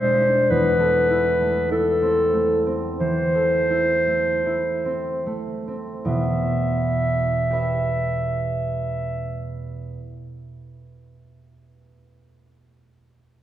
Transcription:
Already playing: B2 G#3 D4 E4 G#4 C5
0.20 D4
0.50 E2 B4
0.80 A4
1.10 E4
1.41 A3
1.71 E4 A4
2.02 C4
2.34 A3
2.66 C4
3.00 E3 C5
3.35 A4
3.70 E4
4.07 A3
4.46 E4
4.85 C4
5.26 A3
5.68 C4
6.04 E2 B2 E5
7.51 G4 B4 E5

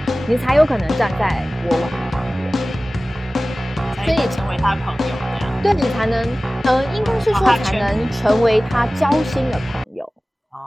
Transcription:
0.08 F#1, snare, crash
0.28 A#1
0.49 B1, kick, crash
0.68 B1
0.80 kick
0.89 B1, snare, crash
1.10 B1, kick
1.30 D#2, kick, crash
1.51 B1
1.71 B1, snare, crash
1.91 B1
2.12 B1, kick, crash
2.32 F#2
2.53 B1, snare, crash
2.74 B1, kick
2.94 B1, kick, crash
3.15 B1
3.35 B1, snare, crash
3.57 B1
3.77 B1, kick, crash
3.97 B1
4.07 kick
4.17 B1, snare, crash
4.38 B1, kick
4.58 D#2, kick, crash
4.79 B1
4.99 B1, snare, crash
5.20 B1
5.41 B1, kick, crash
5.61 F#2
5.72 kick
5.82 B1, snare, crash
6.03 B1, kick
6.24 B1, kick, crash
6.43 B1
6.64 B1, snare, crash
6.85 B1
7.06 B1, kick, crash
7.27 B1
7.37 kick
7.46 B1, snare, crash
7.68 B1, kick
7.88 D#2, kick, crash
8.10 B1
8.29 B1, snare, crash
8.50 B1
8.71 B1, kick, crash
8.91 F#2
9.12 B1, snare, crash
9.33 B1, kick
9.53 B1, kick, crash
9.74 B1

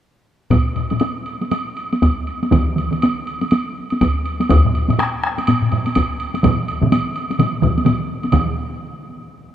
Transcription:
0.51 taiko, taiko low-mid, taiko high, high woodblock
0.76 taiko low-mid, high woodblock
0.90 taiko low-mid, taiko high, high woodblock
1.00 taiko high, high woodblock
1.26 high woodblock
1.42 taiko high, high woodblock
1.51 taiko high, high woodblock
1.77 high woodblock
1.93 taiko high, high woodblock
2.02 taiko, taiko high, high woodblock
2.27 high woodblock
2.43 taiko high, high woodblock
2.51 taiko, taiko mid, taiko high, high woodblock
2.76 taiko mid, high woodblock
2.91 taiko mid, taiko high, high woodblock
3.02 taiko high, high woodblock
3.27 high woodblock
3.41 taiko high, high woodblock
3.51 taiko high, high woodblock
3.90 taiko high, high woodblock
4.01 taiko, taiko high, high woodblock
4.26 high woodblock
4.40 taiko high, high woodblock
4.49 taiko, taiko high, high woodblock
4.65 taiko low-mid
4.75 high woodblock
4.88 taiko low-mid, taiko high, high woodblock
4.99 taiko rim, taiko high, high woodblock
5.24 taiko rim
5.38 taiko high, high woodblock
5.47 taiko low-mid, taiko high, high woodblock
5.62 taiko low-mid
5.72 taiko low-mid, high woodblock
5.86 taiko high, high woodblock
5.95 taiko, taiko high, high woodblock
6.20 high woodblock
6.34 taiko high, high woodblock
6.43 taiko, taiko low-mid, taiko mid, taiko high, high woodblock
6.68 high woodblock
6.82 taiko low-mid, taiko mid, taiko high
6.92 taiko high, high woodblock
7.16 high woodblock
7.31 taiko high, high woodblock
7.39 taiko low-mid, taiko mid, taiko high, high woodblock
7.62 taiko, taiko low-mid, taiko mid, high woodblock
7.78 taiko high, high woodblock
7.86 taiko low-mid, taiko mid, taiko high, high woodblock
8.23 taiko high, high woodblock
8.32 taiko, taiko low-mid, taiko mid, taiko high, high woodblock

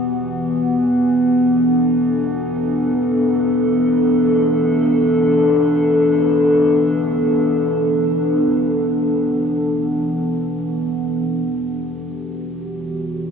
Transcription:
Already playing: E3 B3 F#4 G4
1.46 D4 A4
11.26 E3
11.48 B3 G4
11.96 F#4

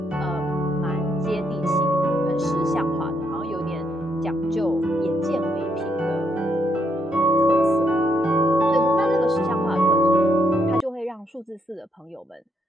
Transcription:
Already playing: F#2 F#3 A3 D4 E4 F#4 A4 D5
0.11 D2 A4 F#5
0.49 F#3
0.84 A3 D4
0.88 G#4 E5
1.24 D2 F4 D5
1.62 F3 F4 C#5
2.02 A3 B3 D4 B4
2.42 E2 C#4 A4
2.82 E3
3.21 A3 C#4
3.61 E2
4.00 E3
4.42 G#3 E4
4.82 G2 D4 B4
5.22 G3 F#4 D5
5.42 A4 F#5
5.60 D4 G4 E5
5.80 B4 G5
5.98 E3 A4 F#5
6.36 G3 B4 G5
6.74 D4 G4 E5
7.11 G2 E4 C#5
7.49 A3 G4 E5
7.86 C#4 A4 F#5
8.23 E3 C#5 G5
8.60 A3 C#5 A5
8.98 C#4 B4 G5
9.35 F#2 D4 A4
9.75 F#3 E4 C#5
10.13 A3 D4 F#4 D5
10.51 A2 G4 E5
10.73 E4 C#5

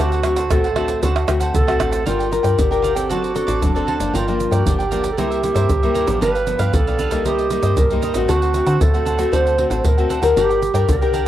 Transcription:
Already playing: A3 C4 F#4
0.00 D2 D3 D4 F#4 A4 C5 F#5
0.12 A4 C5 F#5, pandeiro, shaker
0.23 A3 C4 F#4, muted cavaquinho stroke, pandeiro, tamborim, shaker
0.36 A4 C5 F#5, pandeiro, shaker, surdo
0.50 A1 A2 A3 C4 F#4 A4, pandeiro, tamborim, shaker, surdo
0.64 A4 C5 F#5, pandeiro, shaker
0.75 A3 C4 D4 F#4 A4 C5 F#5, pandeiro, tamborim
0.88 A4 C5 F#5, pandeiro, shaker, surdo
1.02 D2 D3 D4 F#4 A4 C5 F#5, pandeiro, shaker, surdo
1.16 A4 C5 F#5, pandeiro, tamborim, shaker
1.27 D2 A3 C4 F#4, muted cavaquinho stroke, pandeiro, tamborim, shaker
1.40 A4 C5 F#5, pandeiro, shaker, surdo
1.54 C2 A2 A4, pandeiro, shaker, surdo
1.67 A3 C4 F#4 A4 C5 F#5, pandeiro, tamborim, shaker, surdo
1.79 A1 D4 A4 C5 F#5, pandeiro, tamborim, shaker, surdo
1.91 A4 C5 F#5, pandeiro, shaker
2.06 G1 G3 D4 F4 A#4 D5 G5, pandeiro, shaker, surdo
2.19 A#4 D5 G5, pandeiro, shaker
2.31 D4 F4 A#4, muted cavaquinho stroke, pandeiro, shaker
2.43 G2 A#4 D5 G5, pandeiro, shaker, surdo
2.58 G1 D3 G4, pandeiro, shaker, surdo
2.71 D4 F4 A#4 D5 G5, pandeiro, shaker
2.82 F4 A#4 D5 G5, pandeiro, shaker
2.95 C4 D4 A4 A#4 D5 G5, pandeiro, shaker, surdo
3.10 F#1 F#3 F#4 A4 C5 D5, pandeiro, shaker, surdo
3.22 A4 C5 D5, pandeiro, shaker
3.35 C4 D4 A4, muted cavaquinho stroke, pandeiro, shaker
3.47 A1 A4 C5 D5, pandeiro, shaker, surdo
3.62 F#1 F#3 D4, pandeiro, shaker, surdo
3.75 C4 D4 A4 C5 D5, pandeiro, shaker, surdo
3.87 F#4 A4 C5 D5, pandeiro
3.99 F#1 F3 A#3 D4 A4 C5 D5, pandeiro, shaker
4.13 G1 G2 F4 A#4 D5 G5, pandeiro, shaker, surdo
4.27 F3 A#3 D4 A#4 D5 G5, pandeiro, shaker
4.39 muted cavaquinho stroke, pandeiro, shaker
4.51 G2 A#4 D5 G5, pandeiro, shaker, surdo
4.59 F#4
4.66 G1 D3 F3 A#3 D4 G4, pandeiro, shaker, surdo
4.79 A#4 D5 G5, pandeiro, shaker
4.91 F3 A#3 D4 F4 A#4 D5 G5, pandeiro, shaker
5.03 A#4 D5 G5, pandeiro, shaker, surdo
5.12 A4
5.17 C2 C3 G3 A#3 E4 G4 A#4 C5 E5, pandeiro, shaker, surdo
5.31 A#4 C5 E5, pandeiro, shaker
5.43 G3 A#3 E4, muted cavaquinho stroke, pandeiro, shaker
5.54 G2 A#4 C5 E5, pandeiro, shaker, surdo
5.69 C2 G2, pandeiro, shaker, surdo
5.82 G3 A#3 E4 A#4 C5 E5, pandeiro, shaker, surdo
5.94 E4 A#4 C5 E5, pandeiro, shaker, surdo
6.07 A1 F3 B3 D4 A#4 C5 E5, pandeiro, shaker
6.21 G1 G2 D4 G4 B4 F5, pandeiro, shaker, surdo
6.35 G4 B4 F5, pandeiro, shaker
6.47 F3 B3 D4, muted cavaquinho stroke, pandeiro, shaker
6.59 G2 G4 B4 F5, pandeiro, shaker, surdo
6.74 B1 D3 A4, pandeiro, shaker, surdo
6.87 F3 B3 D4 G4 B4 F5, pandeiro, shaker
6.99 D4 G4 B4 F5, pandeiro, shaker
7.11 G3 A#3 D#4 G4 B4 F5, pandeiro, shaker, surdo
7.25 C2 C3 G4 A#4 C5 D#5, pandeiro, shaker, surdo
7.39 C5 D#5, pandeiro, shaker
7.50 G3 A#3 D#4, muted cavaquinho stroke, pandeiro, shaker
7.63 G2 C5 D#5, pandeiro, shaker, surdo
7.77 C2 G2 A#4, pandeiro, shaker, surdo
7.90 G3 A#3 D#4 C5 D#5, pandeiro, shaker, surdo
8.02 A#4 C5 D#5, pandeiro, shaker, surdo
8.14 A1 A3 C4 F#4 C5 D#5, pandeiro, shaker
8.28 D2 D3 D4 F#4 A4 C5 F#5, pandeiro, shaker, surdo
8.42 A4 C5 F#5, pandeiro, shaker
8.54 A3 C4 F#4, muted cavaquinho stroke, pandeiro, shaker
8.67 D3 A4 C5 F#5, pandeiro, shaker, surdo
8.81 D2 A2 A4, pandeiro, shaker, surdo
8.94 A3 C4 F#4 A4 C5 F#5, pandeiro, shaker
9.06 D4 A4 C5 F#5, pandeiro, shaker
9.18 A3 C4 F#4 A4 C5 F#5, pandeiro, shaker, surdo
9.32 D2 D3 D4 A4 C5 F#5, pandeiro, shaker, surdo
9.46 A4 C5 F#5, pandeiro, shaker
9.58 A3 C4 F#4, muted cavaquinho stroke, pandeiro
9.70 A1 A4 C5 F#5, pandeiro, shaker, surdo
9.78 C5
9.84 D2 A2 A#4, pandeiro, shaker, surdo
9.97 A3 C4 F#4 A4 C5 F#5, pandeiro, shaker, surdo
10.09 D4 A4 C5 F#5, pandeiro, shaker, surdo
10.22 D2 D4 G4 A4 A#4 C5 F#5, pandeiro, shaker
10.36 G1 G3 D4 G4 A#4 D5 G5, pandeiro, shaker, surdo
10.49 A#4 D5 G5, pandeiro, shaker
10.62 muted cavaquinho stroke, pandeiro, shaker
10.73 G2 D4 G4 A#4 D5 G5, pandeiro, shaker, surdo
10.88 C2 D3 A#4, pandeiro, shaker, surdo
11.01 D4 G4 A#4 D5 G5, pandeiro, shaker
11.13 D4 A#4 D5 G5, pandeiro, shaker

